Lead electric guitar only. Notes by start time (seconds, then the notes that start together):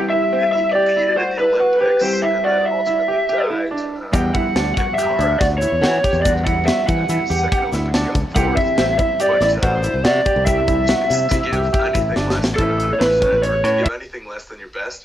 0.10 E5
0.52 E5
0.73 D5
1.17 C5
1.39 B4
2.01 C5
2.22 E5
2.44 D5
2.65 E5
4.14 G5
4.35 F#5
4.75 F#5
4.95 E5
5.38 D5
5.58 C#5
6.22 D5
6.45 F#5
6.66 E5
6.88 F#5
8.36 F#5
8.56 E5
8.99 E5
9.21 D5
9.43 D5
9.64 C5
10.05 D5
10.46 E5
12.56 A4
12.93 C#5
12.99 B4
13.42 C#5
13.84 E5